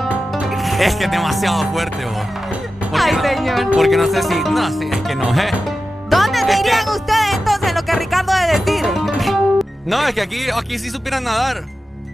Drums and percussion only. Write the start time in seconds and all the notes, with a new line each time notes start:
0.10 riq, frame drum, darbuka dum
0.40 riq, frame drum, darbuka dum
0.56 riq
0.70 riq, frame drum, darbuka dum
1.01 riq
1.31 riq, frame drum, darbuka dum
1.47 riq, darbuka ka
1.62 riq, darbuka tek, frame drum
1.78 riq, darbuka ka
1.92 riq, darbuka tek, frame drum
1.99 darbuka ka
2.07 riq, darbuka tek
2.13 darbuka ka
2.21 riq, darbuka tek
2.28 darbuka ka
2.36 darbuka tek
2.43 darbuka ka
2.51 riq, darbuka dum, frame drum
2.81 riq, frame drum, darbuka dum
3.12 riq, darbuka dum, frame drum
3.72 riq, darbuka dum, frame drum
4.02 riq, darbuka tek, frame drum
4.19 riq
4.32 riq, darbuka tek, frame drum
4.92 riq, frame drum, darbuka dum
5.23 riq, frame drum, darbuka dum
5.52 riq, darbuka dum, frame drum
6.12 riq, darbuka dum, frame drum
6.42 riq, darbuka tek, frame drum
6.58 riq
6.72 riq, darbuka tek, frame drum
6.88 darbuka ka
7.32 riq, darbuka dum, frame drum
7.62 riq, darbuka dum, frame drum
7.92 riq, darbuka dum, frame drum
8.52 riq, darbuka dum, frame drum
8.82 riq, darbuka tek, frame drum
8.99 riq
9.12 riq, darbuka tek, frame drum